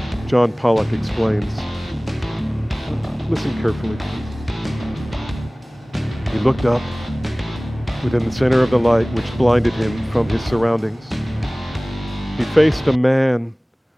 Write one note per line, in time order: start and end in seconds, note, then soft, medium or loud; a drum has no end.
0.00 0.11 D1 medium
0.00 0.11 D2 medium
0.00 0.11 A2 medium
0.12 0.27 D1 medium
0.12 0.28 D2 medium
0.12 0.28 A2 medium
0.12 kick loud
0.12 open hi-hat medium
0.44 open hi-hat medium
0.76 0.92 D1 medium
0.76 0.92 D2 medium
0.76 0.93 A2 medium
0.76 snare loud
0.76 open hi-hat medium
0.93 1.08 D1 medium
0.93 1.08 D2 medium
0.93 1.09 A2 medium
1.09 1.24 D1 medium
1.09 1.24 D2 medium
1.09 1.25 A2 medium
1.09 kick loud
1.09 open hi-hat medium
1.25 1.41 D1 medium
1.25 1.41 D2 medium
1.25 1.41 A2 medium
1.42 1.57 D1 medium
1.42 1.58 D2 medium
1.42 1.58 A2 medium
1.42 kick medium
1.42 open hi-hat medium
1.57 1.88 F1 loud
1.57 1.89 F2 medium
1.57 1.89 C3 medium
1.57 1.90 F3 loud
1.75 open hi-hat medium
1.89 2.20 D1 medium
1.89 2.16 D2 medium
1.89 2.16 A2 medium
2.07 snare loud
2.07 open hi-hat medium
2.22 2.37 A1 medium
2.22 2.38 A2 medium
2.22 2.38 E3 medium
2.22 kick loud
2.38 2.68 D1 medium
2.38 2.64 D2 medium
2.38 2.65 A2 medium
2.38 open hi-hat medium
2.70 2.86 D1 medium
2.70 2.86 D2 medium
2.70 2.86 A2 loud
2.70 kick loud
2.70 open hi-hat medium
2.86 3.02 D1 medium
2.86 3.03 D2 medium
2.86 3.03 A2 medium
3.03 3.18 D1 medium
3.03 3.18 D2 medium
3.03 3.19 A2 medium
3.03 open hi-hat medium
3.19 3.34 D1 medium
3.19 3.36 D2 medium
3.19 3.35 A2 medium
3.35 3.50 A1 medium
3.35 3.51 A2 medium
3.35 3.51 E3 loud
3.35 snare loud
3.35 open hi-hat medium
3.51 3.66 D1 medium
3.51 3.67 D2 medium
3.51 3.67 A2 medium
3.67 3.82 D1 medium
3.67 3.83 D2 medium
3.67 3.83 A2 medium
3.67 open hi-hat medium
3.84 3.99 D1 medium
3.84 4.00 D2 medium
3.84 4.00 A2 medium
4.00 4.15 G1 medium
4.00 4.15 G2 medium
4.00 4.16 D3 loud
4.00 kick medium
4.00 open hi-hat medium
4.16 4.46 D1 medium
4.16 4.42 D2 medium
4.16 4.42 A2 medium
4.32 open hi-hat medium
4.48 4.63 A1 medium
4.48 4.64 A2 medium
4.48 4.64 E3 loud
4.48 kick loud
4.64 4.80 D1 medium
4.64 4.79 D2 medium
4.64 4.80 A2 medium
4.64 snare loud
4.64 open hi-hat medium
4.80 4.96 D1 medium
4.80 4.95 D2 medium
4.80 4.95 A2 medium
4.96 5.12 D1 medium
4.96 5.11 D2 medium
4.96 5.12 A2 medium
4.96 open hi-hat medium
5.12 5.28 D1 medium
5.12 5.28 D2 medium
5.12 5.28 A2 medium
5.12 kick loud
5.29 5.44 D1 medium
5.29 5.46 D2 medium
5.29 5.46 A2 medium
5.29 kick loud
5.29 open hi-hat medium
5.62 open hi-hat medium
5.94 6.09 D1 medium
5.94 6.10 D2 medium
5.94 6.10 A2 medium
5.94 snare loud
5.94 open hi-hat medium
6.11 6.25 D1 medium
6.11 6.25 D2 medium
6.11 6.26 A2 medium
6.26 6.41 D1 medium
6.26 6.42 D2 medium
6.26 6.42 A2 loud
6.26 kick loud
6.26 open hi-hat medium
6.43 6.58 D1 medium
6.43 6.58 D2 medium
6.43 6.58 A2 medium
6.58 6.73 D1 medium
6.58 6.74 D2 medium
6.58 6.74 A2 medium
6.58 kick medium
6.58 open hi-hat medium
6.74 7.05 F1 medium
6.74 7.06 F2 loud
6.74 7.06 C3 medium
6.74 7.06 F3 medium
6.91 open hi-hat medium
7.07 7.37 D1 medium
7.07 7.33 D2 medium
7.07 7.33 A2 medium
7.24 snare loud
7.24 open hi-hat medium
7.39 7.54 A1 medium
7.39 7.54 A2 medium
7.39 7.55 E3 medium
7.39 kick loud
7.56 7.85 D1 medium
7.56 7.82 D2 medium
7.56 7.82 A2 medium
7.56 open hi-hat soft
7.87 8.02 D1 medium
7.87 8.02 D2 loud
7.87 8.03 A2 loud
7.87 kick loud
7.87 open hi-hat medium
8.03 8.19 D1 medium
8.03 8.19 D2 medium
8.03 8.19 A2 medium
8.20 8.35 D1 medium
8.20 8.35 D2 medium
8.20 8.35 A2 medium
8.20 open hi-hat medium
8.36 8.51 D1 medium
8.36 8.51 D2 medium
8.36 8.50 A2 medium
8.51 8.67 A1 medium
8.51 8.67 A2 medium
8.51 8.67 E3 medium
8.51 snare loud
8.51 open hi-hat medium
8.68 8.83 D1 medium
8.68 8.83 D2 medium
8.68 8.83 A2 medium
8.84 9.00 D1 medium
8.84 8.99 D2 medium
8.84 9.00 A2 medium
8.84 open hi-hat medium
9.00 9.16 D1 medium
9.00 9.17 D2 medium
9.00 9.17 A2 medium
9.16 9.32 G1 medium
9.16 9.32 G2 loud
9.16 9.32 D3 loud
9.16 kick medium
9.16 open hi-hat medium
9.33 9.63 D1 medium
9.33 9.59 D2 medium
9.33 9.59 A2 medium
9.49 open hi-hat medium
9.65 9.80 A1 medium
9.65 9.80 A2 medium
9.65 9.80 E3 medium
9.65 kick loud
9.81 9.97 D1 medium
9.81 9.97 D2 medium
9.81 9.97 A2 medium
9.81 snare loud
9.81 open hi-hat medium
9.98 10.13 D1 medium
9.98 10.13 D2 medium
9.98 10.14 A2 medium
10.13 10.29 D1 medium
10.13 10.28 D2 medium
10.13 10.29 A2 medium
10.13 open hi-hat medium
10.30 10.45 D1 medium
10.30 10.45 D2 medium
10.30 10.45 A2 medium
10.30 kick loud
10.46 10.61 D1 medium
10.46 10.62 D2 medium
10.46 10.63 A2 medium
10.46 kick loud
10.46 open hi-hat medium
10.79 open hi-hat medium
11.10 11.25 D1 medium
11.10 11.25 D2 medium
11.10 11.26 A2 medium
11.10 snare loud
11.10 open hi-hat medium
11.26 11.42 D1 medium
11.26 11.43 D2 medium
11.26 11.43 A2 medium
11.43 11.73 F1 loud
11.43 11.74 F2 medium
11.43 11.75 C3 loud
11.43 11.75 F3 medium
11.43 kick loud
11.43 open hi-hat medium
11.74 12.35 G1 medium
11.74 12.38 G2 loud
11.74 12.38 D3 loud
11.74 12.39 G3 loud
11.74 kick loud
11.74 open hi-hat medium
12.08 open hi-hat medium
12.39 12.69 G#1 loud
12.39 12.71 G#2 medium
12.39 12.71 D#3 loud
12.39 12.71 G#3 loud
12.39 snare loud
12.39 open hi-hat medium
12.72 12.87 D1 medium
12.72 12.87 D2 medium
12.72 12.87 A2 loud
12.72 kick medium
12.72 open hi-hat medium
12.88 12.96 A1 medium
12.88 12.96 A2 medium
12.88 12.96 E3 loud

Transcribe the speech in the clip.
John Pollock explains uh, listen carefully to this. He looked up within the center of the light which blinded him from his surroundings. He faced a man